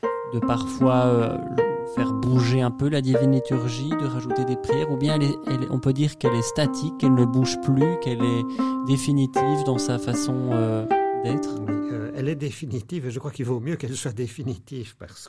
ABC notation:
X:1
M:4/4
L:1/8
Q:1/4=77
K:Bb
V:1 name="Ukulele"
[Bc] C C F B C C2 | [Bd] E E G B E E2 | [Bc] C C F B C C2 | [Gc] D D =E G D D2 |]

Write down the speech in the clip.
de parfois euh, faire bouger un peu la divine liturgie, de rajouter des prières, ou bien elle elle, on peut dire qu'elle est statique, qu'elle ne bouge plus, qu'elle est définitive dans sa façon euh, Oui, euh, elle est définitive, et je crois qu'il vaut mieux qu'elle soit définitive, parce